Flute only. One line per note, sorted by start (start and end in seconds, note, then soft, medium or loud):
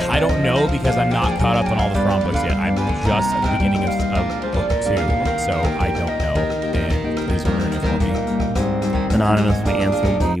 0.01 0.15 C5 medium
0.13 0.31 D5 medium
0.29 0.55 D#5 medium
0.56 0.62 D#5 medium
0.85 1.13 F5 medium
1.11 1.25 G5 medium
1.23 1.33 G#5 medium
1.32 1.41 G5 medium
1.40 1.67 G#5 medium
1.66 1.81 G5 medium
1.79 1.96 F5 medium
1.95 2.22 D5 medium
2.34 2.79 F5 medium
2.78 3.08 G#5 medium
3.06 3.47 A#5 loud
3.45 3.89 G5 medium
3.87 4.41 F5 medium
4.42 4.56 C5 medium
4.54 4.99 D5 medium
4.97 5.66 F5 medium
5.65 6.10 G5 medium
6.08 6.91 D#5 medium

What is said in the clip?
I don't know because I'm not caught up on all the Thrawn books yet. I'm just at the beginning of, of book two, so I don't know. And please don't ruin it for me. Anonymous, we answered the